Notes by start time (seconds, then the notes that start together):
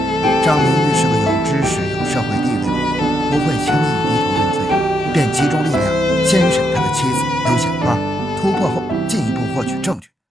Already playing: C1 C2 E3 A3 C4 E4 A4 E5
0.23 E3 A3 C4 G4 G5
0.57 C1 C2 F#4 F#5
0.93 E3 A3 C4
1.26 E3 A3 C4 E4 E5
1.62 B0 B1 G4 G5
2.00 D3 B3 D4
2.34 D3 B3 D4
2.66 B0 B1 B4
2.99 D3 B3 D4 A4
3.32 D3 G4
3.36 B3 D4
3.67 A1 A2 F#4 A4 F#5
4.04 D3 C4 D4
4.36 D3 C4 D4 A4 A5
4.69 B0 B1 G4 G5
5.05 D3 B3 D4
5.39 D3 B3 D4 F#4 F#5
5.72 C1 C2 E4 C5 E5
6.09 E3 A3 C4
6.41 E3 A3 C4 G4 G5
6.75 D1 D2 F#4 B4 F#5
7.13 D3 E3 C4
7.45 D3 E3 C4 E4 E5
7.81 G1 G2 D4 A4 D5
8.18 D3 G3 B3
8.54 D3 G3 B3 F#4 F#5
8.89 C1 C2 E4 G4 E5
9.28 C3 G3 C4
9.66 C3 G3 C4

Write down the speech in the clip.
张明玉是个有知识、有社会地位的人，不会轻易低头认罪的，便集中力量先审他的妻子刘显花，突破后进一步获取证据，